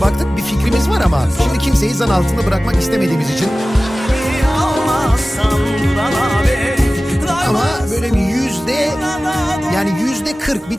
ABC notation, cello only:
X:1
M:4/4
L:1/16
Q:1/4=89
K:Ebmix
V:1 name="Cello"
A,8- A,2 z2 F,4 | C2 B, C =A,4 C2 E4 D2- | D12- D2 z2 | E16 |]